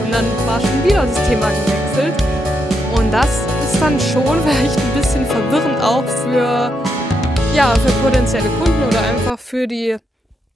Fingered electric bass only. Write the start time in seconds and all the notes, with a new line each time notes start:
0.12 A1
0.38 A1
0.64 G#1
0.90 C#2
1.16 D2
1.42 D2
1.68 D2
1.93 D3
2.19 D2
2.45 D2
2.71 C#2
2.97 G#1
3.23 A1
3.49 A1
3.75 A1
4.00 A2
4.26 A1
4.52 A1
4.78 G#1
5.03 B1
7.37 A1
7.62 A1
7.88 A1
8.14 A2
8.40 A1
8.66 A1
8.92 G#1
9.18 F#1